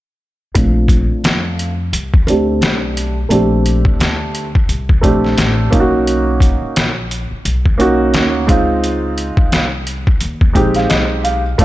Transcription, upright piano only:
0.55 1.69 A3 medium
0.55 1.70 C4 medium
0.55 1.70 D4 medium
0.55 1.71 F4 medium
2.27 3.14 A3 medium
2.27 3.15 C4 medium
2.27 3.16 D4 medium
2.27 3.16 G4 medium
3.29 4.44 A3 medium
3.29 4.45 C4 medium
3.29 4.45 D4 medium
3.29 4.46 G4 medium
5.01 5.72 A3 medium
5.01 5.72 C4 medium
5.01 5.73 D4 medium
5.01 5.73 G4 medium
5.71 6.86 A#3 medium
5.71 6.86 C#4 medium
5.71 6.87 D#4 medium
5.71 5.81 F4 medium
5.80 6.91 F#4 medium
7.78 8.48 A#3 medium
7.78 8.48 C#4 medium
7.78 8.47 D#4 medium
7.78 8.49 F#4 medium
8.47 9.62 G#3 medium
8.47 9.62 C4 medium
8.47 9.63 D#4 medium
8.47 9.64 F4 medium
10.53 11.42 G#3 medium
10.53 11.42 C4 medium
10.53 11.43 D#4 medium
10.53 11.43 G4 medium
10.53 10.74 G5 medium
10.76 10.89 F5 medium
10.89 11.22 D#5 medium
11.24 11.56 F5 medium
11.58 11.65 A3 medium
11.58 11.65 C4 medium
11.58 11.65 D4 medium
11.58 11.65 F4 loud

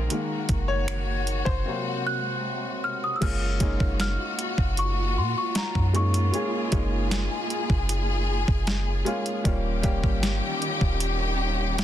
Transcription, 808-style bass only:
0.49 1.43 F#1 loud
1.46 1.65 F#1 loud
3.22 3.59 F#1 loud
3.61 3.79 F#1 medium
3.80 4.18 F#1 loud
4.58 5.18 F#1 loud
5.17 5.35 A#2 loud
5.75 6.31 F#2 loud
6.72 7.29 F#1 loud
7.70 8.45 F#1 loud
8.48 9.04 F#1 loud
9.45 9.83 D#1 loud
9.84 10.03 D#1 loud
10.04 10.41 G1 loud
10.81 11.84 D#1 loud

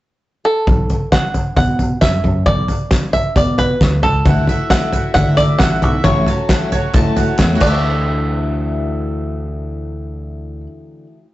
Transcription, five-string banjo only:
0.45 1.12 A4 medium
1.12 1.56 F#5 medium
1.57 2.01 F#5 medium
2.01 2.46 E5 medium
2.46 3.13 D5 medium
3.13 3.36 E5 medium
3.37 3.60 D5 medium
3.59 4.05 B4 medium
4.03 4.73 A4 medium
4.70 5.13 F#5 medium
5.14 5.36 F#5 medium
5.37 5.61 D5 medium
5.59 6.03 F#5 medium
6.04 7.35 C#5 medium
7.61 10.66 D5 medium

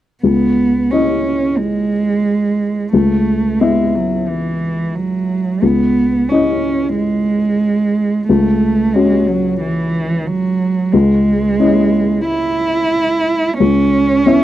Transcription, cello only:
0.23 0.92 B3 medium
0.91 1.59 C#4 soft
1.57 2.92 G#3 medium
2.92 3.61 A3 medium
3.60 3.96 G#3 soft
3.95 4.30 F#3 soft
4.28 4.96 E3 soft
4.95 5.65 F#3 medium
5.63 6.30 B3 medium
6.29 6.95 C#4 soft
6.96 8.26 G#3 medium
8.27 8.95 A3 medium
8.93 9.29 G#3 medium
9.27 9.60 F#3 medium
9.61 10.28 E3 medium
10.27 10.94 F#3 medium
10.92 12.25 G#3 medium
12.26 13.56 E4 medium
13.58 14.43 C#4 medium

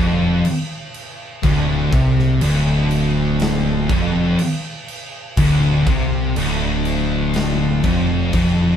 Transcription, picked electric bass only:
0.00 0.42 F1 medium
1.44 1.90 D1 loud
1.93 2.39 C2 loud
2.43 3.86 D1 loud
3.89 4.36 F1 loud
5.37 5.83 D1 loud
5.87 6.33 C2 loud
6.36 7.80 D1 loud
7.84 8.30 F1 loud
8.33 8.77 F1 loud

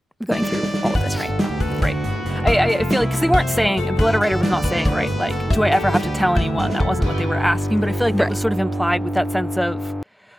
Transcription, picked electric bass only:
0.95 1.15 G1 medium
1.28 1.38 G1 medium
1.50 1.69 D2 medium
1.71 2.00 D2 medium
2.04 2.13 G1 medium
2.25 2.44 F#1 medium
2.47 2.67 F1 medium
2.80 2.89 F1 medium
3.01 3.20 C2 medium
3.23 3.52 C2 medium
3.55 3.65 F1 medium
3.77 3.96 F#1 medium
3.99 4.18 G1 medium
4.31 4.41 G1 medium
4.52 4.72 D2 medium
4.74 5.04 D2 medium
5.06 5.16 G1 medium
5.28 5.48 F#1 medium
5.50 5.70 G1 medium
5.82 5.92 G1 medium
6.04 6.24 D2 medium
6.25 6.55 D2 medium
6.58 6.68 G1 medium
6.80 7.00 E1 medium
7.02 10.03 G1 medium

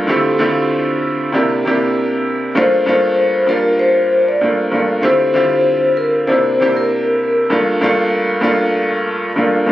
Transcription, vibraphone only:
2.57 3.46 C5 loud
3.49 3.77 A#4 medium
3.79 4.25 C5 medium
4.28 4.56 D5 medium
5.03 5.92 C5 medium
5.97 6.25 A#4 medium
6.27 6.73 C5 medium
6.77 7.48 A#4 medium

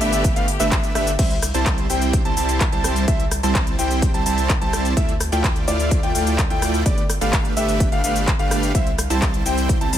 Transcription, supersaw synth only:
0.01 0.33 A3 medium
0.01 0.33 D4 medium
0.01 0.33 G4 medium
0.01 0.33 B4 medium
0.01 0.33 E5 loud
0.36 0.46 A3 loud
0.36 0.46 D4 medium
0.36 0.46 G4 medium
0.36 0.46 B4 medium
0.36 0.46 F5 loud
0.60 0.93 A3 medium
0.60 0.93 D4 medium
0.60 0.92 G4 medium
0.60 0.92 B4 medium
0.60 0.92 E5 loud
0.95 1.11 A3 medium
0.95 1.11 D4 medium
0.95 1.11 G4 medium
0.95 1.11 B4 medium
0.95 1.11 E5 medium
1.19 1.35 G3 medium
1.19 1.35 C4 medium
1.19 1.35 E4 medium
1.19 1.35 C5 medium
1.19 1.35 E5 medium
1.54 1.87 G3 medium
1.54 1.87 C4 medium
1.54 1.87 E4 medium
1.54 1.87 C5 medium
1.54 1.87 A5 medium
1.90 2.22 G3 medium
1.90 2.22 C4 medium
1.90 2.22 E4 medium
1.90 2.22 C5 medium
1.90 2.22 G5 loud
2.25 2.35 G3 loud
2.25 2.35 C4 medium
2.25 2.35 E4 medium
2.25 2.35 C5 medium
2.25 2.35 A5 loud
2.37 2.62 G3 medium
2.37 2.62 C4 medium
2.37 2.62 E4 medium
2.37 2.62 C5 medium
2.37 2.62 A5 medium
2.72 3.05 G3 medium
2.72 3.05 C4 medium
2.72 3.05 E4 medium
2.72 3.05 C5 medium
2.72 3.05 A5 loud
3.43 3.76 G3 medium
3.43 3.76 C4 medium
3.43 3.76 E4 medium
3.43 3.76 C5 medium
3.43 3.76 A5 medium
3.79 4.11 G3 medium
3.79 4.11 C4 medium
3.79 4.11 E4 medium
3.79 4.11 C5 medium
3.79 4.11 G5 loud
4.14 4.24 G3 loud
4.14 4.24 C4 medium
4.14 4.24 E4 medium
4.14 4.24 C5 medium
4.14 4.24 A5 loud
4.26 4.51 G3 medium
4.26 4.51 C4 medium
4.26 4.51 E4 medium
4.26 4.51 C5 medium
4.26 4.51 A5 medium
4.61 4.94 G3 loud
4.61 4.94 C4 medium
4.61 4.94 E4 medium
4.61 4.94 C5 medium
4.61 4.94 A5 loud
4.97 5.13 A3 medium
4.97 5.13 E4 medium
4.97 5.13 F4 medium
4.97 5.13 D5 medium
4.97 5.13 E5 loud
5.32 5.65 A3 medium
5.32 5.65 E4 medium
5.32 5.65 F4 medium
5.32 5.65 D5 medium
5.32 5.65 G5 medium
5.68 6.00 A3 medium
5.68 6.00 E4 medium
5.68 6.00 F4 medium
5.68 6.00 D5 medium
5.68 6.00 F5 loud
6.03 6.13 A3 loud
6.03 6.13 E4 medium
6.03 6.13 F4 loud
6.03 6.13 D5 medium
6.03 6.13 G5 loud
6.15 6.40 A3 medium
6.15 6.40 E4 medium
6.15 6.40 F4 medium
6.15 6.40 D5 medium
6.15 6.40 G5 medium
6.50 6.83 A3 medium
6.50 6.83 E4 medium
6.50 6.83 F4 medium
6.50 6.83 D5 medium
6.50 6.83 G5 loud
6.86 7.02 A3 medium
6.86 7.02 D4 medium
6.86 7.02 G4 medium
6.86 7.02 B4 medium
6.86 7.02 D5 loud
7.21 7.54 A3 medium
7.21 7.54 D4 medium
7.21 7.54 G4 medium
7.21 7.54 B4 medium
7.21 7.54 F5 medium
7.57 7.89 A3 medium
7.57 7.89 D4 medium
7.57 7.89 G4 medium
7.57 7.89 B4 medium
7.57 7.89 E5 loud
7.92 8.02 A3 loud
7.92 8.02 D4 loud
7.92 8.02 G4 medium
7.92 8.02 B4 medium
7.92 8.02 F5 loud
8.04 8.29 A3 medium
8.04 8.29 D4 medium
8.04 8.29 G4 medium
8.04 8.29 B4 medium
8.04 8.29 F5 medium
8.39 8.72 A3 medium
8.39 8.72 D4 medium
8.39 8.72 G4 medium
8.39 8.72 B4 medium
8.39 8.72 F5 loud
8.75 8.91 G3 medium
8.75 8.91 C4 medium
8.75 8.91 E4 medium
8.75 8.91 E5 loud
9.10 9.43 G3 medium
9.10 9.43 C4 medium
9.10 9.43 E4 medium
9.10 9.43 C5 medium
9.10 9.43 A5 medium
9.45 9.78 G3 medium
9.45 9.78 C4 medium
9.45 9.78 E4 medium
9.45 9.78 C5 medium
9.45 9.78 G5 loud
9.81 9.90 G3 loud
9.81 9.90 C4 medium
9.81 9.91 E4 medium
9.81 9.91 C5 medium
9.81 9.91 A5 loud
9.93 9.98 G3 medium
9.93 9.98 C4 medium
9.93 9.98 E4 medium
9.93 9.98 C5 medium
9.93 9.98 A5 medium

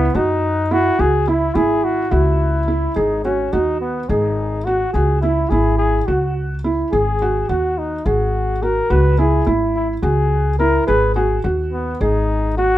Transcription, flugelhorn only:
0.00 0.17 B3 medium
0.16 0.74 D#4 medium
0.73 1.02 F#4 medium
1.00 1.30 G#4 medium
1.29 1.57 E4 medium
1.56 1.86 G#4 medium
1.84 2.14 F#4 medium
2.12 2.98 E4 medium
2.96 3.24 D#4 medium
3.24 3.54 C#4 medium
3.53 3.80 D#4 medium
3.81 4.11 B3 medium
4.09 4.67 D#4 medium
4.65 4.93 F#4 medium
4.93 5.20 G#4 medium
5.22 5.51 E4 medium
5.50 5.78 G#4 medium
5.78 6.08 G#4 medium
6.07 6.35 F#4 medium
6.92 7.51 G#4 medium
7.49 7.80 F#4 medium
7.79 8.08 D#4 medium
8.06 8.64 F#4 medium
8.63 8.93 A#4 medium
8.91 9.20 B4 medium
9.19 9.47 G#4 medium
9.76 9.88 E4 medium
10.04 10.56 G#4 medium
10.59 10.85 A#4 medium
10.87 11.14 B4 medium
11.15 11.42 G#4 medium
11.73 12.03 B3 medium
12.02 12.57 D#4 medium
12.57 12.78 F#4 medium

